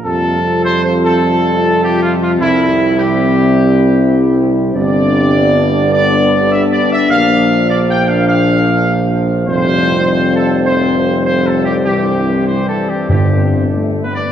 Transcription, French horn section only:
\new Staff \with { instrumentName = "French horn section" } { \time 4/4 \key f \lydian \tempo 4 = 101 << { f'1 | e'1 | d'1~ | d'1 |
c'1~ | c'2. a8 b8 | } \\ { c'1~ | c'1~ | c'4 b2. | bes1 |
g1~ | g2. r4 | } >> }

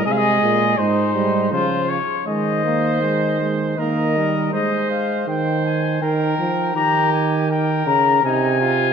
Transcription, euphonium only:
\new Staff \with { instrumentName = "Euphonium" } { \clef bass \time 3/4 \key aes \major \tempo 4 = 81 aes4 aes8 g8 f8 r8 | aes8 bes8 aes8 aes8 bes8 g8 | r2. | r2. | }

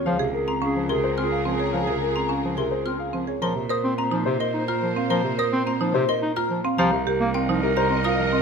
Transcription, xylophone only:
\new Staff \with { instrumentName = "Xylophone" } { \time 3/4 \key bes \minor \tempo 4 = 107 r8. bes''16 r8 c'''16 r16 f'''16 r8. | r8. bes''16 r8 c'''16 r16 f'''16 r8. | c'''16 r16 ees'''16 r16 bes''16 r8 c'''16 r16 f'''16 r8 | c'''16 r16 ees'''16 r16 bes''16 r8 c'''16 r16 f'''16 r8 |
bes''16 r8. g''16 r8 bes''16 r16 ees'''16 r8 | }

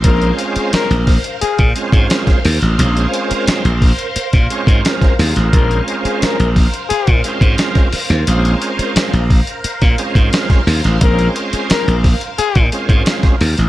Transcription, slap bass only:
\new Staff \with { instrumentName = "Slap bass" } { \clef bass \time 4/4 \key bes \minor \tempo 4 = 88 bes,,8 r8. bes,,8 r8 bes,16 r16 aes,16 r8 ees,16 a,,16 | bes,,8 r8. bes,,8 r8 bes,16 r16 aes,16 r8 ees,16 a,,16 | bes,,8 r8. bes,,8 r8 bes,16 r16 aes,16 r8. ees,16 | bes,,8 r8. bes,,8 r8 bes,16 r16 aes,16 r8 ees,16 a,,16 |
bes,,8 r8. bes,,8 r8 bes,16 r16 aes,16 r8 ees,16 a,,16 | }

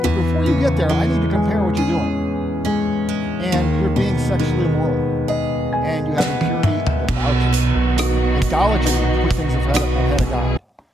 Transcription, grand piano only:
<<
  \new Staff \with { instrumentName = "Grand piano" } { \time 4/4 \key b \mixolydian \tempo 4 = 68 r1 | r2 r8 gis''8 fis''8 e''8 | r1 | }
  \new Staff \with { instrumentName = "Grand piano" } { \time 4/4 \key b \mixolydian e,8 cis8 e8 gis8 cis'4 gis4 | dis,8 b,8 dis8 b8 dis''4 b4 | b,4 <b dis' fis'>4 <b dis' fis'>4 <b dis' fis'>8 b,8 | }
>>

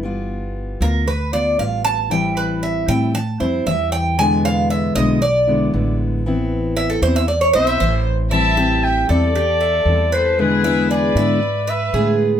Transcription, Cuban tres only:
\new Staff \with { instrumentName = "Cuban tres" } { \time 4/4 \key a \minor \tempo 4 = 116 r4. bes'8 b'8 d''8 f''8 a''8 | g''8 b'8 e''8 g''8 a''8 c''8 e''8 g''8 | gis''8 f''8 e''8 dis''8 d''4. r8 | r4 e''16 a'16 c''16 e''16 d''16 cis''16 c''16 b'16 c''8. r16 |
e'8 g'4 a'8 g'8 e''4 b'8~ | b'8 e'8 gis'8 e''4 b'8 gis'4 | }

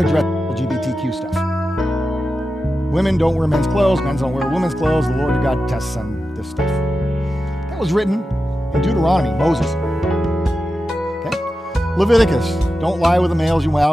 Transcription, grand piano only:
\new Staff \with { instrumentName = "Grand piano" } { \time 4/4 \key b \mixolydian \tempo 4 = 69 << { r2 b,4. r8 | b,4. r2 cis8~ | cis4 r4. <cis'' fis''>16 <b' e''>16 <gis' cis''>16 <e' a'>8 r16 | r1 | } \\ { <e fis a'>2 <a dis' b'>2 | <fis dis' b'>2 <fis dis' b'>4. <fis cis' a'>8~ | <fis cis' a'>4. r8 <fis cis' a'>4. <fis e' fis' gis'>8~ | <fis e' fis' gis'>4. r8 <fis e' fis'>2 | } >> }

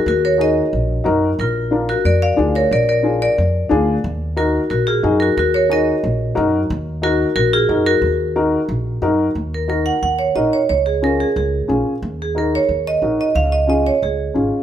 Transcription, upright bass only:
\new Staff \with { instrumentName = "Upright bass" } { \clef bass \time 4/4 \key ees \minor \tempo 4 = 181 ees,2 bes,,4 ges,4 | bes,,2 f,4 d,4 | bes,,2 f,4 d,4 | ees,2 bes,,4 ges,4 |
ees,2 bes,,4 ges,4 | ees,2 bes,,4 ges,4 | ees,2 bes,,4 ges,4 | ees,2 ees,4 bes,,8 r8 |
des,2 des,4 bes,,8 r8 | ees,2 ees,4 bes,,8 r8 | des,2 des,4 aes,,8 r8 | }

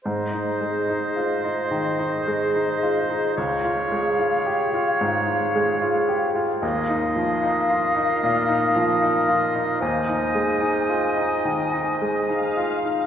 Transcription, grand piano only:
\new Staff \with { instrumentName = "Grand piano" } { \time 4/4 \key aes \major \tempo 4 = 73 \tuplet 3/2 { aes,8 ees'8 aes8 ees'8 f'8 ees'8 ees8 ees'8 aes8 ees'8 f'8 ees'8 } | \tuplet 3/2 { des,8 f'8 aes8 f'8 g'8 f'8 aes,8 f'8 aes8 f'8 g'8 f'8 } | \tuplet 3/2 { ees,8 ees'8 f8 ees'8 f'8 ees'8 bes,8 ees'8 f8 ees'8 f'8 ees'8 } | \tuplet 3/2 { ees,8 ees'8 aes8 ees'8 f'8 ees'8 ees8 ees'8 aes8 ees'8 f'8 ees'8 } | }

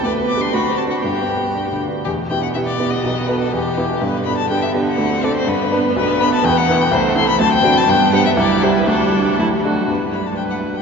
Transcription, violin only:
\new Staff \with { instrumentName = "Violin" } { \time 2/4 \key g \major \tempo 4 = 122 d''8 d'''16 c'''16 b''8 a''16 fis''16 | g''4. r8 | \key e \minor g'8 g''16 fis''16 e''16 d''8 dis''16~ | dis''8 b'16 a'16 g'4 |
b'8 b''16 a''16 g''16 e''8 fis''16~ | fis''8 d''16 c''16 b'4 | \key g \major b'8 b''16 a''16 g''16 fis''8 g''16 | c''8 c'''16 b''16 a''16 g''8 a''16 |
g''8 fis''16 e''16 d''8 c''16 b'16 | a'4 r4 | b'8 b''16 a''16 g''16 fis''8 g''16 | }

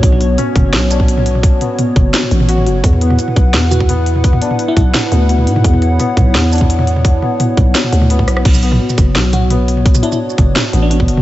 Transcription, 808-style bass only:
\new Staff \with { instrumentName = "808-style bass" } { \clef bass \time 4/4 \key b \minor \tempo 4 = 171 b,,4 r8 fis,,8 b,,2~ | b,,8 r4 fis,,8 r8 a,,4 fis,,8 | e,4 r8 b,,8 e,2~ | e,8 r4 b,,8 r8 d,4 gis,8 |
e,4 r8 b,,8 e,2~ | e,8 r4 b,,8 r8 d,4 b,,8 | b,,4 r8 fis,,8 b,,2~ | b,,8 r4 fis,,8 r8 a,,4 fis,,8 | }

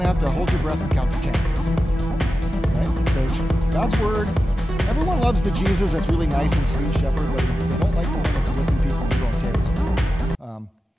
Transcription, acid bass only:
\new Staff \with { instrumentName = "Acid bass" } { \clef bass \time 4/4 \key e \minor \tempo 4 = 139 e16 e8 e'16 b16 r16 e16 g16 e16 e16 e'16 e16 e16 dis16 e'16 e16 | e16 e8 e'16 b16 r16 e16 g16 e16 e16 e'16 e16 e16 dis16 e'16 e16 | e16 e8 e'16 b16 r16 e16 g16 e16 e16 e16 fis'16 g16 g16 r16 e16 | e16 e8 e'16 b16 r16 e16 g16 e16 e16 e'16 e16 e16 dis16 e'16 e16 |
e16 e8 e'16 b16 r16 e16 g16 e16 e16 e'16 e16 e16 dis16 e'16 e16 | e16 e8 e'16 b16 r16 e16 g16 e16 e16 e'16 e16 e16 dis16 e'16 e16 | }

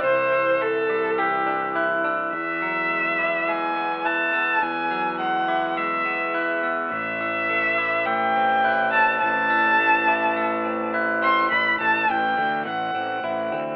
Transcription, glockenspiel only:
\new Staff \with { instrumentName = "Glockenspiel" } { \time 4/4 \key a \dorian \tempo 4 = 104 r8 e'''4 d'''8 e'''4 fis'''8 e'''8 | r8 e'''4 d'''8 e'''4 fis'''8 e'''8 | r8 e'''4 d'''8 e'''4 fis'''8 e'''8 | r8 e'''4 d'''8 e'''4 fis'''8 e'''8 |
r8 e'''4 d'''8 e'''4 fis'''8 e'''8 | r1 | }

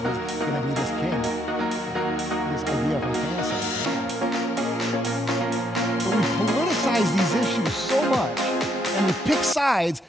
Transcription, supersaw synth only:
\new Staff \with { instrumentName = "Supersaw synth" } { \time 4/4 \key bes \minor \tempo 4 = 126 <bes ees' ges' ees'' ges''>8. <bes ees' ges' ees'' ges''>8. <bes ees' ges' ees'' f''>8. <bes ees' ges' ees'' aes''>8. <bes ees' ges' ees'' ges''>8 r8 | <bes ees' ges' ees'' ges''>8. <bes ees' ges' ees'' ges''>8. <bes ees' ges' ees'' f''>8. <bes ees' ges' ees'' aes''>8. <bes ees' ges' ees'' ges''>8 r8 | <bes des' f' des'' f''>8. <bes des' f' des'' f''>8. <bes des' f' des'' ees''>8. <bes des' f' des'' aes''>8. <bes des' f' des'' f''>8 r8 | <bes des' f' des'' f''>8. <bes des' f' des'' f''>8. <bes des' f' des'' ees''>8. <bes des' f' des'' aes''>8. <bes des' f' des'' f''>8 r8 |
<aes c' f' c'' f''>8. <aes c' f' c'' f''>8. <aes c' f' c'' ees''>8 <aes c' f' c'' f''>8. <aes c' f' c'' f''>8. <aes c' f' c'' ees''>8 | }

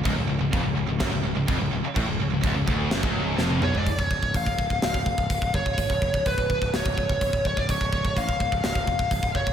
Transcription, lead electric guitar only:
\new Staff \with { instrumentName = "Lead electric guitar" } { \time 4/4 \tempo 4 = 126 r1 | r2. r8 cis''16 d''16 | cis''4 eis''4 eis''4. cis''8~ | cis''4 b'4 cis''4. cis''16 d''16 |
cis''4 eis''4 eis''4. cis''8 | }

